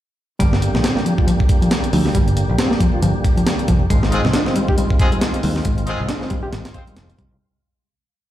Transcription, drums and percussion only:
0.40 kick loud
0.40 closed hi-hat medium
0.53 snare medium
0.62 closed hi-hat medium
0.75 snare medium
0.84 snare loud
0.84 closed hi-hat medium
0.97 snare soft
1.06 closed hi-hat medium
1.18 kick loud
1.28 closed hi-hat medium
1.40 kick loud
1.49 kick loud
1.49 closed hi-hat medium
1.62 closed hi-hat soft
1.71 snare loud
1.71 closed hi-hat medium
1.84 closed hi-hat soft
1.93 open hi-hat medium
2.06 snare soft
2.15 kick loud
2.15 closed hi-hat medium
2.28 closed hi-hat soft
2.37 closed hi-hat medium
2.58 snare loud
2.58 closed hi-hat medium
2.71 snare soft
2.80 kick loud
2.80 closed hi-hat medium
3.02 closed hi-hat medium
3.24 kick loud
3.24 closed hi-hat medium
3.38 closed hi-hat soft
3.47 snare loud
3.47 closed hi-hat medium
3.59 closed hi-hat soft
3.68 kick loud
3.68 closed hi-hat medium
3.90 kick loud
3.90 closed hi-hat medium
4.03 snare medium
4.12 closed hi-hat medium
4.25 snare medium
4.34 snare loud
4.34 closed hi-hat loud
4.46 snare soft
4.56 closed hi-hat medium
4.68 kick medium
4.78 closed hi-hat medium
4.90 kick loud
4.99 kick loud
4.99 closed hi-hat medium
5.12 closed hi-hat soft
5.21 snare loud
5.21 closed hi-hat medium
5.34 closed hi-hat soft
5.43 open hi-hat medium
5.56 snare soft
5.65 kick loud
5.65 closed hi-hat medium
5.78 closed hi-hat soft
5.87 closed hi-hat medium
6.09 snare loud
6.09 closed hi-hat loud
6.21 snare soft
6.30 kick loud
6.30 closed hi-hat medium
6.53 snare loud
6.53 closed hi-hat medium
6.65 snare loud
6.65 closed hi-hat medium
6.74 kick loud
6.74 closed hi-hat medium
6.87 closed hi-hat soft
6.97 snare loud
6.97 closed hi-hat loud
7.10 closed hi-hat soft
7.19 kick loud
7.19 closed hi-hat medium

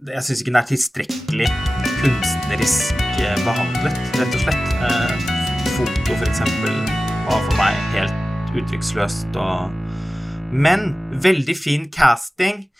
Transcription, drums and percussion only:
1.09 snare medium
1.28 mid tom medium
1.47 kick loud
1.47 ride medium
1.66 kick medium
1.66 ride medium
1.85 snare medium
1.85 ride medium
2.05 ride medium
2.24 ride medium
2.43 ride medium
2.62 snare loud
2.62 ride medium
2.81 ride medium
2.90 kick medium
2.99 kick medium
2.99 ride medium
3.18 kick medium
3.18 snare soft
3.18 ride medium
3.37 snare medium
3.37 ride medium
3.56 ride medium
3.75 ride medium
3.95 ride soft
4.14 snare medium
4.14 ride medium
4.24 snare soft
4.33 ride medium
4.42 kick medium
4.52 kick medium
4.52 ride medium
4.71 kick medium
4.71 ride medium
4.90 snare loud
4.90 ride medium
5.00 snare soft
5.09 ride medium
5.19 snare soft
5.27 ride medium
5.47 ride medium
5.57 snare soft
5.66 snare loud
5.66 ride medium
5.86 ride medium
5.96 kick medium
6.06 kick medium
6.06 ride medium
6.26 kick medium
6.26 ride medium
6.46 snare medium
6.46 ride medium
6.66 ride medium
6.87 ride medium
7.08 ride soft
7.30 snare soft
7.51 kick medium
7.51 crash medium

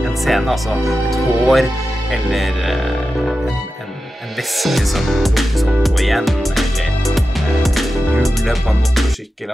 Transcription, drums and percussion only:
4.65 mid tom medium
4.65 high tom medium
4.77 kick loud
4.77 closed hi-hat medium
4.77 crash loud
4.95 snare medium
5.25 kick medium
5.25 closed hi-hat medium
5.37 snare loud
5.37 closed hi-hat medium
5.85 kick loud
5.85 closed hi-hat medium
5.97 closed hi-hat medium
6.27 kick loud
6.27 snare medium
6.45 closed hi-hat medium
6.57 snare loud
6.57 closed hi-hat medium
6.75 closed hi-hat soft
7.05 closed hi-hat medium
7.17 kick loud
7.17 closed hi-hat medium
7.35 snare medium
7.65 kick loud
7.65 closed hi-hat medium
7.73 snare loud
7.73 closed hi-hat soft
7.77 closed hi-hat medium
7.83 closed hi-hat soft
8.25 closed hi-hat medium
8.37 closed hi-hat medium
8.55 snare soft
8.85 closed hi-hat medium
8.97 snare loud
8.97 closed hi-hat medium

